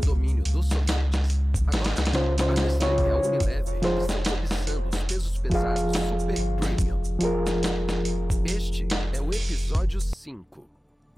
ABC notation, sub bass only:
X:1
M:4/4
L:1/16
Q:"Swing 16ths" 1/4=71
K:Fm
V:1 name="Sub bass" clef=bass
D,,2 D,,6 A,,, D,,6 z | F,,,12- F,,,2 G,,,2 | F,,,2 F,,,12- F,,,2 |]